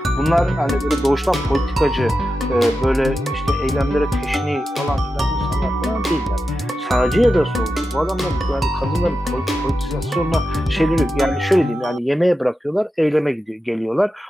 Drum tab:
HH |x-----x-----------x--x--x-x-x----x--------------|x--------x--------x--------------x--x--x--x-----|x-----x-----------x--x--x--------x--------------|x--------x--------x--------------x--x--x--x-----|
CP |------------------------------------x-----------|------------------------x-----------------------|------------------------------------x-----------|------------------------x-----------------------|
SD |------------------r-----o-----------o-----r-----|------------------r-----o-----------------r-----|------------------------------------o-----------|------------------r-----o-----------------r-----|
BD |o--------o--------o--------------------o--o-----|o--------o--------------------o-----------------|o--------o--------o--------------------o--o-----|o--------o--------------------o-----------------|

HH |x-----x-----------x--x--x-x-x----x--------------|x--------x--------x--------------x--x--x--x-----|x-----x-----------x--x--x--------x--------------|
CP |------------------------------------x-----------|------------------------x-----------------------|------------------------------------------------|
SD |------------------r-----o-----------o-----r-----|------------------r-----o-----------------r-----|------------------------------------------------|
BD |o--------o--------o--------------------o--o-----|o--------o--------------------o-----------------|o--------o--------o-----------------------------|